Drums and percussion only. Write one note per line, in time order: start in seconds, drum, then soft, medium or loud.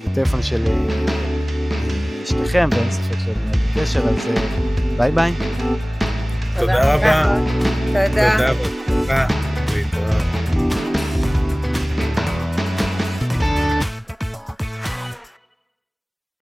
0.25 kick loud
0.25 ride medium
0.66 kick medium
0.66 ride medium
0.88 snare soft
1.07 snare loud
1.07 ride medium
1.48 ride medium
1.71 snare soft
1.89 ride medium
2.30 kick medium
2.30 ride medium
2.52 ride soft
2.71 snare loud
2.71 ride medium
3.13 ride medium
3.53 kick loud
3.53 ride medium
3.76 snare soft
3.95 kick medium
3.95 ride medium
4.17 snare soft
4.36 snare loud
4.36 ride medium
4.58 kick medium
4.77 kick medium
4.77 ride medium
5.18 ride medium
5.40 snare medium
5.59 ride medium
6.01 snare loud
6.01 ride medium
6.42 ride medium
6.83 kick loud
6.83 ride medium
7.24 kick medium
7.24 ride medium
7.46 snare soft
7.65 snare loud
7.65 ride medium
8.06 ride medium
8.28 snare medium
8.47 ride medium
8.88 kick medium
8.88 ride medium
9.10 ride soft
9.29 snare loud
9.29 ride medium
9.71 ride medium
10.11 kick loud
10.11 ride medium
10.34 snare soft
10.53 kick medium
10.53 ride medium
10.75 snare soft
10.94 snare loud
10.94 ride medium
11.15 kick medium
11.35 kick medium
11.35 ride medium
11.76 ride medium
11.98 snare medium
12.17 snare loud
12.17 ride medium
12.58 snare medium
12.58 ride medium
12.79 snare medium
12.79 ride medium
12.99 snare medium
12.99 ride medium
13.21 ride medium
13.40 kick loud
13.40 ride medium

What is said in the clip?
את הטלפון של אה, שתיכם ואין ספק שעוד נהיה בקשר אז ביי ביי. תודה רבה. תודה. תודה. להתראות.